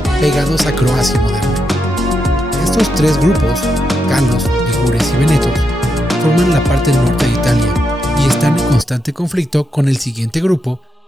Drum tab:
CC |x---------------|----------------|----------------|----------------|
HH |xxoxxxoxxxoxxxox|xxoxxxoxxxoxxxox|xxoxxxoxxxoxxxox|xxoxxxoxxxoxxxox|
SH |x-xxx-xxx-xxx-xx|x-xxx-xxx-xxx-xx|x-xxx-xxx-xxx-xx|x-xxx-xxx-xxx-xx|
CP |----x-------x---|----x-------x---|----x-------x---|----x-------x---|
SD |----o-------o---|----o-------o---|----o-------o---|----o-------o---|
T2 |----------o-----|----------------|----------o-----|---o--o---------|
BD |o-------o-------|o-------o-------|o-------o-------|o-------o-------|